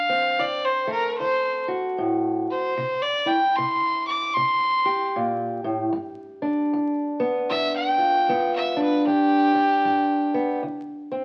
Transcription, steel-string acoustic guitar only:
0.00 0.33 D2 medium
0.09 2.73 C4 medium
0.39 1.12 D2 medium
0.87 2.73 A3 medium
1.20 1.92 D2 medium
1.68 2.74 F#4 medium
1.98 2.45 A2 medium
2.77 3.50 C3 medium
3.26 5.89 E4 medium
3.58 4.29 C3 medium
4.37 5.08 C3 medium
4.85 7.98 G4 medium
5.16 5.62 A#2 medium
5.64 5.92 A2 medium
5.93 6.65 G2 medium
6.42 8.76 D4 medium
6.73 7.44 G2 medium
7.20 8.28 B3 medium
7.51 8.22 G2 medium
7.98 9.03 F4 medium
8.29 9.00 G2 medium
8.29 9.03 B3 medium
8.77 9.55 D4 medium
9.07 9.79 G2 medium
9.55 10.60 D4 medium
9.85 10.57 G2 medium
10.34 10.60 B3 medium
10.63 11.24 D2 medium
11.12 11.24 C4 medium

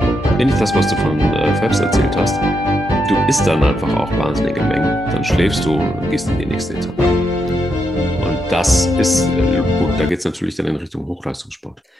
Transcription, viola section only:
0.02 0.10 D4 medium
0.26 0.34 D4 medium
0.49 0.57 D4 medium
0.74 0.82 D4 medium
0.96 1.04 D4 medium
1.21 1.29 D4 medium
1.45 1.53 D4 medium
1.69 1.77 D4 medium
1.93 2.01 D4 medium
2.18 2.26 D4 medium
2.42 2.50 D4 medium
2.66 2.74 D4 medium
2.89 2.97 D4 medium
3.13 3.21 D4 medium
3.38 3.46 D4 soft
3.61 3.69 C#4 medium
3.85 3.93 C#4 medium
4.10 4.18 C#4 medium
4.34 4.42 C#4 soft
4.58 4.66 C#4 soft
4.82 4.90 C#4 soft
5.06 5.14 C#4 soft
5.30 5.38 C4 soft
5.55 5.63 C4 soft
5.80 5.88 C4 soft
6.03 6.11 C4 soft
6.27 6.35 C4 soft
6.51 6.59 C4 soft
6.76 6.84 C4 soft
6.99 7.22 A4 medium
7.24 7.46 A4 soft
7.48 7.71 A4 soft
7.72 7.95 A4 soft
7.96 8.19 A4 soft
8.20 8.43 A4 soft
8.44 8.67 A4 soft
8.69 8.91 A4 soft
8.92 9.15 A4 soft
9.16 9.39 A4 soft
9.40 9.62 A4 soft
9.63 9.86 A4 soft
9.87 10.09 A4 soft

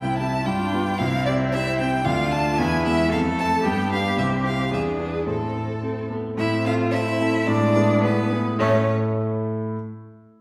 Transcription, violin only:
0.00 0.18 G5 loud
0.18 0.47 A5 loud
0.45 1.00 G5 loud
0.98 1.25 F5 loud
1.25 1.33 D5 loud
1.52 1.78 E5 loud
1.79 2.07 G5 loud
2.05 2.33 F5 loud
2.32 2.60 A5 loud
2.58 2.85 G#5 loud
2.85 3.11 E5 loud
3.12 3.20 F5 loud
3.38 3.67 A5 loud
3.65 3.92 G5 loud
3.92 4.18 F5 loud
4.18 4.26 E5 loud
4.46 4.72 F5 loud
4.74 4.82 E5 loud
5.01 5.27 B4 medium
5.27 6.09 A4 medium
6.38 6.64 E5 loud
6.66 6.74 F5 loud
6.91 7.48 E5 loud
7.47 8.02 D5 loud
8.03 8.59 B4 loud
8.59 8.91 C#5 loud

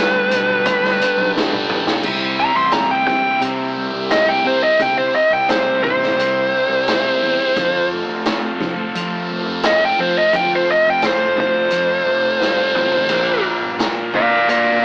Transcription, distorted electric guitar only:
0.00 0.28 G2 medium
0.00 0.29 D3 medium
0.00 0.29 G3 loud
0.30 1.33 D3 medium
0.30 1.32 G3 medium
0.34 1.32 G2 medium
1.34 2.01 G2 medium
1.34 2.02 D3 medium
1.38 2.03 G3 medium
2.02 3.76 C3 medium
2.37 3.74 G3 medium
2.72 3.42 C4 medium
3.07 4.80 E3 medium
3.42 4.44 C4 medium
3.76 5.12 G3 medium
4.11 5.84 E4 medium
4.45 5.47 C4 medium
4.79 6.52 C3 medium
5.13 6.52 G3 medium
5.48 6.17 C4 medium
5.83 7.56 E3 medium
6.18 7.22 C4 medium
6.53 7.57 G3 medium
6.88 7.57 E4 medium
7.23 8.25 C4 medium
7.58 8.61 F3 medium
7.92 9.30 A3 medium
8.26 8.95 C4 medium
8.62 10.33 F3 medium
8.96 9.97 C4 medium
9.31 10.66 A3 medium
9.64 12.40 F4 medium
9.98 11.02 C4 medium
10.33 11.36 F3 medium
10.67 12.05 A3 medium
11.03 11.70 C4 medium
11.36 13.44 F3 medium
11.71 12.74 C4 medium
12.06 13.10 A3 medium
12.40 14.85 F4 medium
12.75 13.10 C4 medium
13.10 14.84 A#2 medium
13.44 14.84 F3 medium
13.80 14.49 A#3 medium
14.14 14.85 D3 medium
14.50 14.85 A#3 medium

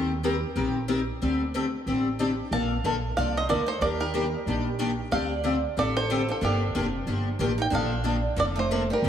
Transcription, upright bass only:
0.00 0.42 D#2 medium
0.55 1.08 A#1 medium
1.22 1.74 D2 medium
1.86 2.38 A1 medium
2.51 2.77 A#1 medium
2.84 3.12 A#1 medium
3.17 3.45 C2 medium
3.50 3.77 D2 medium
3.81 4.33 D#2 medium
4.46 4.98 A#1 medium
5.12 5.64 D2 medium
5.77 6.29 A1 medium
6.41 6.68 G1 medium
6.75 7.02 F1 medium
7.06 7.34 G1 medium
7.39 7.67 A1 medium
7.72 8.24 A#1 medium
8.36 8.89 F1 medium
9.02 9.08 G1 medium

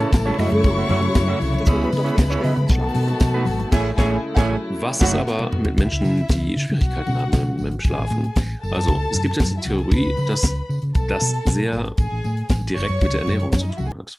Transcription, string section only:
0.00 2.67 C#3 medium
0.00 0.38 E3 medium
0.00 1.64 A3 medium
0.00 2.67 E4 medium
0.39 1.66 F#3 medium
1.66 2.68 G#3 medium
1.66 2.68 B3 medium
2.69 3.71 D#3 medium
2.69 5.24 A3 medium
2.69 3.71 B3 medium
2.69 3.71 F#4 loud
3.71 4.48 C#3 medium
3.71 4.48 G#3 medium
3.71 5.25 E4 medium
4.49 5.26 C#3 medium
4.49 5.26 F#3 medium
5.26 5.78 D#3 medium
5.26 5.78 A3 medium
5.26 5.78 B3 medium
5.26 5.78 F#4 medium

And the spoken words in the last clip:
und Gewöhnung, ähm, dass man dann doch wieder schnell ins Schlafen kommt. Was ist aber mit Menschen, die Schwierigkeiten haben im, im Schlafen? Also es gibt jetzt die Theorie, dass das sehr direkt mit der Ernährung zu tun hat.